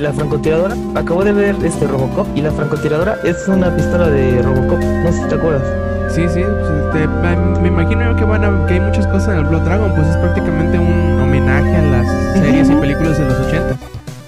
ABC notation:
X:1
M:4/4
L:1/8
Q:1/4=70
K:Fm
V:1 name="Pipe organ"
z6 B c | c3 e d2 c2 | B A B2 c B B c | c3 e d2 c2 |]
V:2 name="Pipe organ" clef=bass
[C,,C,A,CF]4 [C,,C,G,B,=E]2 z2 | [F,,,F,,A,CF]4 [F,,,F,,G,B,G]4 | [F,,,F,,G,C=E]8 | [F,,,F,,A,CF]4 [E,,,E,,G,CG]4 |]